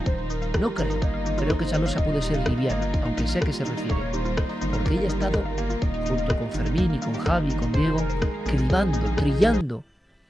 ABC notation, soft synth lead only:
X:1
M:4/4
L:1/16
Q:1/4=125
K:Ebmix
V:1 name="Soft synth lead"
c2 B6 e3 d c3 d | e3 f e6 z6 | d2 c6 B8 | e6 z8 z2 |
c2 B4 z2 A8 |]